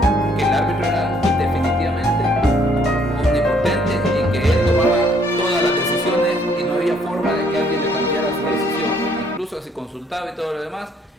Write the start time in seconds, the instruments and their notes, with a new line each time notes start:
0.02 fingered electric bass G#1, tonewheel organ D#3 F3 C4 F4, grand piano G3 G#3 D#4 G#5, kick, closed hi-hat
0.42 grand piano G5, closed hi-hat
0.83 grand piano F5, closed hi-hat
1.23 fingered electric bass F1, grand piano G5, snare, closed hi-hat
1.63 grand piano F5, closed hi-hat
2.03 fingered electric bass A1, grand piano G#5, closed hi-hat
2.24 grand piano G5
2.36 grand piano E5
2.42 fingered electric bass A#1, grand piano D3 G#3 C4 F5, tonewheel organ D3 G#3 A#3 F4, kick, closed hi-hat
2.76 grand piano F5
2.84 grand piano D#5, closed hi-hat
3.24 grand piano D5, kick, closed hi-hat
3.45 grand piano C5
3.63 fingered electric bass G1, grand piano A#4, snare
3.85 snare
4.05 grand piano C5, snare
4.24 mid tom
4.43 fingered electric bass A1, string section F4, floor tom
4.48 string section C5
4.65 floor tom
4.83 grand piano A#2 A#3 D4 F4 A#4 D5, tonewheel organ F3 A#3 D4
5.26 string section F4 A#4 D5
6.04 grand piano A#3 D4 F4 A#4 D5, string section F4 C5
7.23 grand piano D#3 A#3 D#4 G4 A#4 D#5, tonewheel organ G3 A#3 D#4, string section D#4 G4 A#4
8.43 grand piano A#3 D#4 G4 A#4 D#5, string section G4
8.47 string section A#3 D#4